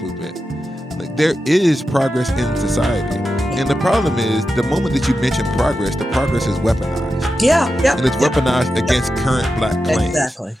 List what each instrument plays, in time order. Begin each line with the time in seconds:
Already playing: analog synth pad C3 F3 A3, tine electric piano F3 C4 A4 E5, clean electric guitar F4, synth texture A5
0.08 analog synth pad D4, high conga, shaker
0.23 high bongo, shaker
0.36 synth arpeggio sound E4, shaker
0.50 high conga, low conga, shaker
0.63 shaker
0.77 shaker
0.91 synth arpeggio sound E5, high conga, shaker
1.05 shaker
1.18 synth arpeggio sound F5, shaker
1.32 high conga, shaker
1.46 synth arpeggio sound F4, shaker
1.60 high bongo, shaker
1.73 synth arpeggio sound E4, shaker
1.88 high conga, low conga, shaker
2.01 clean electric guitar E4, synth arpeggio sound E5, shaker
2.15 shaker
2.28 fingered electric bass G1, analog synth pad D3 G3 A#3 F4, clean electric guitar D4, synth texture A5, kick, open hi-hat, high conga, shaker
2.41 tine electric piano G3 D4 F4 A#4, open hi-hat
2.56 synth arpeggio sound D4, shaker
2.70 fingered electric bass G1, high conga, shaker
2.83 clean electric guitar F4, kick, clap, open hi-hat, shaker
2.98 open hi-hat
3.10 fingered electric bass G2, synth arpeggio sound D5, high conga, shaker
3.24 tine electric piano G3 D4 F4 A#4, clean electric guitar E4, open hi-hat, shaker
3.38 synth arpeggio sound D4, clean electric guitar F4, kick, open hi-hat, shaker
3.52 open hi-hat, high bongo, high conga
3.65 fingered electric bass D2, tine electric piano G3 D4 F4 D5, shaker
3.79 clean electric guitar G4, high bongo, low conga, shaker
3.93 synth arpeggio sound D5, kick, clap, open hi-hat, shaker
4.07 fingered electric bass G2, tine electric piano G3 D4 F4 A#4, open hi-hat, high conga, low conga
4.21 synth arpeggio sound G4, shaker
4.35 open hi-hat, shaker
4.48 fingered electric bass C2, analog synth pad C3 E5, clean electric guitar A#4, kick, open hi-hat, high conga, shaker
4.62 tine electric piano C3 C4 E4 A#4, open hi-hat
4.76 synth arpeggio sound E4, shaker
4.89 fingered electric bass C2, high conga, low conga, shaker
5.03 kick, clap, open hi-hat, shaker
5.18 open hi-hat
5.31 fingered electric bass G1, clean electric guitar A4, synth arpeggio sound E5, high conga, shaker
5.44 tine electric piano C3 A#3 C4 E4, open hi-hat, shaker
5.58 clean electric guitar A4, synth arpeggio sound G5, kick, open hi-hat, shaker
5.72 open hi-hat, high bongo, high conga
5.86 fingered electric bass G1, shaker
5.99 tine electric piano C3 C4 E4 C5, clean electric guitar A#4, shaker
6.13 clean electric guitar C5, synth arpeggio sound E5, kick, clap, open hi-hat, shaker
6.27 fingered electric bass G1, open hi-hat, high conga, low conga
6.40 tine electric piano F3 C4 E4 A4, synth arpeggio sound A#4, shaker
6.55 open hi-hat, high bongo, shaker
6.68 fingered electric bass F1, analog synth pad F3 A3, kick, open hi-hat, high conga, shaker
6.81 tine electric piano F3 C4 E4 A4, open hi-hat
6.96 synth arpeggio sound E4, shaker
7.10 fingered electric bass F1, high conga, shaker
7.23 clean electric guitar A4, kick, clap, open hi-hat, shaker
7.38 open hi-hat
7.51 fingered electric bass F2, synth arpeggio sound E5, high conga, shaker
7.64 tine electric piano F3 C4 E4 A4, clean electric guitar A#4, open hi-hat, shaker
7.79 synth arpeggio sound E4, clean electric guitar C5, kick, open hi-hat, shaker
7.93 open hi-hat, high bongo, high conga
8.05 fingered electric bass C2, tine electric piano F3 C4 E4 D5, clean electric guitar A4, shaker
8.20 high bongo, low conga, shaker
8.34 synth arpeggio sound E5, kick, clap, open hi-hat, shaker
8.47 fingered electric bass F2, tine electric piano F3 C4 E4 A4, open hi-hat, high conga, low conga
8.61 synth arpeggio sound A4, clean electric guitar A4, shaker
8.76 open hi-hat, shaker
8.89 fingered electric bass F1, clean electric guitar G4, kick, open hi-hat, high conga, shaker
9.02 tine electric piano F3 C4 E4 A4, open hi-hat
9.16 synth arpeggio sound E4, low conga, shaker
9.30 fingered electric bass F1, open hi-hat, high conga, low conga, shaker
9.44 clean electric guitar F4, kick, clap, open hi-hat, shaker
9.58 open hi-hat, shaker
9.71 fingered electric bass F2, synth arpeggio sound E5, high conga, shaker
9.85 tine electric piano F3 C4 A4 E5, open hi-hat, shaker
9.99 synth arpeggio sound F5, kick, open hi-hat, shaker
10.13 open hi-hat, high bongo, high conga